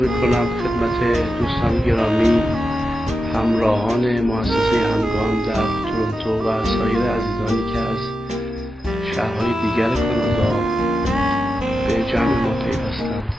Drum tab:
HH |xxxxxxxx|xxxxxxxx|xxxxxxxx|xxxxxxxx|
SD |-r--r---|r--r--r-|-r--r---|r--r--r-|
BD |o--oo--o|o--oo--o|o--oo--o|o--oo--o|

HH |xxxxxxxx|xxxxxxxx|
SD |-r--r---|r--r--r-|
BD |o--oo--o|o--oo--o|